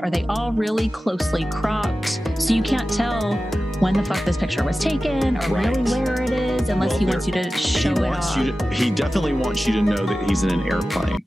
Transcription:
Already playing: D#3 F#3 A#3 D#4 D#5
0.14 G#1 A#3, kick, closed hi-hat
0.35 D#3, closed hi-hat
0.57 D#4
0.67 closed hi-hat
0.78 kick, snare
1.20 G#1 D#3 D#4 G#4 B4 D#5 B5, kick, closed hi-hat
1.41 F#3 G#3 F#4
1.52 closed hi-hat
1.62 D#3 G#3 G#4
1.83 G#2 F#3 B3 F#4, kick, closed hi-hat
2.05 D#3, clap, closed hi-hat
2.25 G#1 E3 D#4 E4, kick, cross-stick
2.36 closed hi-hat
2.47 D#3 F#3 F#4
2.68 G#3 G#4 D#5, closed hi-hat
2.79 closed hi-hat
2.89 D#3 G#3 G#4, closed hi-hat
3.10 G#3 D#4 D#5
3.21 B2, closed hi-hat
3.31 D#3 F#3 F#4
3.37 G#1
3.52 G#1 G#3 B3 G#4, kick, closed hi-hat
3.73 D#3, closed hi-hat
3.94 G#3 D#4 G#4, cross-stick
4.05 D#3, closed hi-hat
4.16 G#1 D#3 D#4 D#5, clap, closed hi-hat
4.26 G#1, kick
4.37 D#5
4.48 B2
4.58 G#1 D#3 F#3 F#4 A#4 A#5, kick, closed hi-hat
4.79 F#3 G#3 G#4
4.90 closed hi-hat
5.00 F#1 D#3 A#3 A#4
5.21 G#1 G#3 A#3 G#4, kick, closed hi-hat
5.42 D#3, clap, closed hi-hat
5.53 B1
5.64 G#1 F#3 D#4 F#4, kick, cross-stick
5.74 closed hi-hat
5.85 D#3 G#3 G#4
6.06 B1 A#3 A#4 D#5, closed hi-hat
6.17 closed hi-hat
6.27 D#3 A#3 A#4, closed hi-hat
6.32 G#1
6.38 cross-stick
6.48 F#3 D#4 D#5
6.59 G#1, kick, closed hi-hat
6.69 D#3 F#3 F#4
6.80 G#2
6.90 G#1 G#3 A#3 G#4, kick, closed hi-hat
7.11 D#3, closed hi-hat
7.33 F#3 D#4 F#4, cross-stick
7.43 closed hi-hat
7.50 D#3, clap, closed hi-hat
7.57 closed hi-hat
7.64 D#2, kick
7.75 G#2 D#4 D#5, kick
7.96 G#1 D#3 D#4 G#4 B4 D#5 B5, kick, closed hi-hat
8.17 F#3 G#3 F#4
8.28 closed hi-hat
8.38 D#3 G#3 G#4 D#6
8.59 G#2 F#3 B3 F#4, kick, closed hi-hat
8.81 D#3, clap, closed hi-hat
9.01 G#1 E3 D#4 E4, kick, cross-stick
9.12 closed hi-hat
9.23 D#3 F#3 F#4
9.44 G#3 G#4 D#5, closed hi-hat
9.55 closed hi-hat
9.65 D#3 G#3 G#4, closed hi-hat
9.86 G#3 D#4 D#5
9.97 B2, closed hi-hat
10.07 D#3 F#3 F#4 C#6
10.13 G#1
10.28 G#1 G#3 B3 G#4, kick, closed hi-hat
10.49 D#3 B5, closed hi-hat
10.70 G#3 D#4 G#4 D#6, cross-stick
10.81 D#3, closed hi-hat
10.92 G#1 D#3 D#4 D#5 C#6, clap, closed hi-hat
11.02 G#1, kick
11.12 D#5 B5

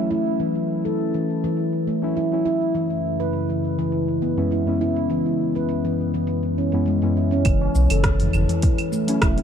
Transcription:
Already playing: F#3 A3 C#4 F#4 A4
0.00 E4
0.11 E4
0.26 open hi-hat
0.40 E3 E4, open hi-hat
0.85 A4, open hi-hat
0.98 open hi-hat
1.14 E3, open hi-hat
1.44 E3, open hi-hat
1.57 open hi-hat
1.73 open hi-hat
1.87 A3
2.02 F#3 A3 C#4 E4, open hi-hat
2.16 E4, open hi-hat
2.31 F#3 A3 C#4 E4, open hi-hat
2.45 E4
2.61 open hi-hat
2.74 F#2 C#3 E3 G#3, open hi-hat
3.20 B4, open hi-hat
3.33 open hi-hat
3.49 E3, open hi-hat
3.79 E3, open hi-hat
3.92 open hi-hat
4.08 open hi-hat
4.22 B3
4.36 F#2 G#3 B3 C#4 E4, open hi-hat
4.51 E4, open hi-hat
4.65 F#2 G#3 B3 C#4 E4, open hi-hat
4.81 E4
4.96 open hi-hat
5.10 E3 B3, open hi-hat
5.55 B4, open hi-hat
5.69 open hi-hat
5.84 E3, open hi-hat
6.14 E3, open hi-hat
6.27 open hi-hat
6.43 open hi-hat
6.58 C#4
6.72 F#2 G#3 B3 C#4 E4, open hi-hat
6.86 G#3, open hi-hat
7.02 F#2 G#3 B3 C#4 E4, open hi-hat
7.17 E4
7.31 C#4, open hi-hat
7.45 F#1 E3, kick, open hi-hat, claves, shaker
7.61 tabla na
7.75 B1, shaker
7.90 F#1 A4, open hi-hat, claves, shaker
8.04 kick, cross-stick, open hi-hat, shaker
8.20 E3, open hi-hat, tabla ge
8.33 F#1, tabla ge, claves, shaker
8.49 E3, open hi-hat, tabla tin, shaker
8.62 kick, open hi-hat, shaker
8.78 open hi-hat, claves
8.92 A3, shaker
9.07 F#3 A3 C#4 E4, open hi-hat, tabla na, shaker
9.22 E1 E4, kick, cross-stick, open hi-hat, claves, shaker
9.36 F#3 A3 C#4 E4, open hi-hat

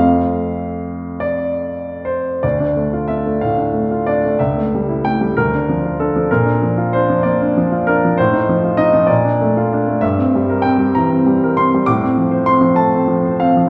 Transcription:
Already playing: F2 A3 C4 F4 F5
1.20 D5
2.05 C5
2.43 D2 D5
2.60 D4
2.76 A3
2.93 F4
3.08 D4 E5
3.26 A3
3.41 A2 F5
3.58 D4
3.74 A3
3.91 F4
4.07 D4 D5
4.25 A3
4.39 C#2 E5
4.58 A3
4.75 G3
4.89 E4
5.05 A3 G5
5.21 G3
5.37 D2 A#4
5.54 D4
5.69 F3
5.85 F4
6.00 D4 A4
6.16 F3
6.31 A#2 A#4
6.46 D4
6.62 F3
6.78 F4
6.93 D4 C5
7.10 F3
7.23 A#3 D5
7.42 D4
7.57 F3
7.72 F4
7.87 D4 A#4
8.05 F3
8.18 A2 C5
8.33 D#4
8.49 F3
8.64 F4
8.77 D#4 D#5
8.93 F3
9.07 A#2 D5
9.25 D4
9.41 A3
9.57 F4
9.73 D4
9.88 A3
10.01 G2 E5
10.18 C4
10.35 G3
10.50 A#4
10.62 C4 G5
10.78 G3
10.95 E3 A#5
11.12 C4
11.27 G3
11.44 A#4
11.57 C4 C6
11.74 G3
11.86 A2 D6
12.03 C4
12.18 F3
12.31 C5
12.46 C4 C6
12.61 F3
12.76 A3 A5
12.94 C4
13.08 F3
13.25 C5
13.40 C4 F5
13.57 F3

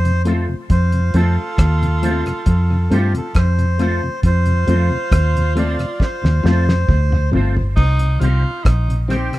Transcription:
Already playing: F2 D#4 C5
0.05 F2 C3, closed hi-hat
0.25 F3 A3 C4 F4 A4 C5, closed hi-hat
0.49 F2 C3
0.70 F2 F4 C5, kick, closed hi-hat
0.92 F2 C3, closed hi-hat
1.14 F2 F3 A3 C4 F4 A4 C5, closed hi-hat
1.58 D#2, kick, cross-stick, closed hi-hat
1.82 F2 C3, closed hi-hat
2.02 F3 A3 C4 F4 A4 C5, closed hi-hat
2.26 F2 C3, cross-stick, closed hi-hat
2.46 F2 A4, kick, closed hi-hat
2.70 F2 C3
2.90 G2 F3 A3 C4 F4 G4 A4 C5, closed hi-hat
3.14 F2 C3 C4 F4 A4, muted clean electric guitar stroke, closed hi-hat
3.35 F2 C5, kick, cross-stick, closed hi-hat
3.59 F2 C3, closed hi-hat
3.78 F3 A3 C4 F4 A4 C5, closed hi-hat
4.03 F2 C3
4.23 F2 F4 C5, kick, closed hi-hat
4.46 F2 C3, closed hi-hat
4.67 F2 F3 A3 C4 F4 A4 C5, closed hi-hat
4.90 F2 C3
5.12 D#2, kick, cross-stick, closed hi-hat
5.35 F2 C3, closed hi-hat
5.55 F3 A3 C4 F4 A4 C5 D5, closed hi-hat
5.79 F2 C3, cross-stick, closed hi-hat
6.00 C5, kick, snare
6.23 D#2 F2 C3, snare
6.43 F2 F3 A3 C4 F4 A4 C5, snare
6.67 F2 C3 C4 F4, muted clean electric guitar stroke, snare
6.89 D2, kick, mid tom
7.11 F2 C3, mid tom
7.32 G1 F3 A3 C4 F4 A4 C5, floor tom
7.55 F2 C3, floor tom
7.76 C2 D#4, kick, crash
7.99 C3, closed hi-hat
8.20 C2 D#3 G3 C4 D#4 F4 G4 C5, closed hi-hat
8.43 C3
8.64 A#1 D#4, kick, cross-stick, closed hi-hat
8.88 C3, closed hi-hat
9.08 D#3 G3 C4 D#4 G4 C5, cross-stick, closed hi-hat
9.13 G4
9.32 C3, cross-stick, closed hi-hat

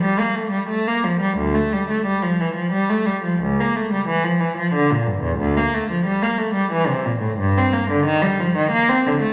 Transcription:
0.03 G3
0.19 A#3
0.36 A3
0.52 G3
0.69 A3
0.87 A#3
1.04 F3
1.21 G3
1.38 D2
1.55 A3
1.73 G3
1.90 A3
2.06 G3
2.23 F3
2.40 E3
2.55 F3
2.73 G3
2.89 A3
3.06 G3
3.24 F3
3.42 C#2
3.60 A#3
3.76 A3
3.93 G3
4.08 E3
4.24 F3
4.40 E3
4.58 F3
4.74 D3
4.91 A#2
5.06 G2
5.22 E2
5.38 D2
5.57 A#3
5.74 A3
5.90 F3
6.06 G3
6.23 A#3
6.38 A3
6.55 G3
6.72 E3
6.87 C3
7.05 A#2
7.21 A2
7.39 G2
7.58 C4
7.73 A#3
7.91 D3
8.05 D#3
8.22 G3
8.39 F3
8.57 D#3
8.72 A#3
8.89 C4
9.06 D3
9.21 A3

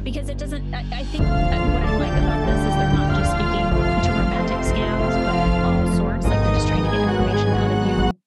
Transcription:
Already playing: G1, reverse cymbal
1.19 D1 D2 D3 F3 A3 F4 D5 F5 F6, taiko, impact
1.51 F3, taiko low-mid
1.66 D3, taiko
1.82 F3 A3 A4 A5 D6 A6
1.99 D4 G4
2.04 G3 G5 G6
2.14 D3, taiko
2.25 A3 A4 A5 A6
2.30 D4
2.44 D3 G3 A3 G4 G5 G6, taiko
2.77 D4
2.92 D3, taiko
3.08 F3 A3 F4 F5 F6, taiko low-mid
3.25 taiko low-mid
3.40 D3
3.71 F1 F2 C3 F3 A3 F4 A4 C5 F5 F6, taiko
4.03 A3, taiko low-mid
4.19 F3, taiko
4.34 C3 A3 C4 C5 C6
4.51 F4
4.66 F3, taiko
4.82 F4
4.98 C3 F3 A3 F4 F5 F6, taiko
5.29 F4
5.45 F3, taiko
5.61 C4, taiko low-mid
5.78 taiko low-mid
5.93 F3
6.24 G#1 G#2 B2 D#3 G#3 B3 D#4 G#4 B4 D#5 D#6, taiko
6.56 B3, taiko low-mid
6.71 G#3, taiko
6.87 G#3 B3 G#4 G#5 G#6
7.03 G#4
7.09 F#3 F#4 F#5 F#6
7.19 G#3, taiko
7.30 G#3 G#4 G#5 G#6
7.34 G#4
7.50 B2 F#3 G#3 F#4 F#5 F#6, taiko
7.82 G#4
7.98 G#3, taiko

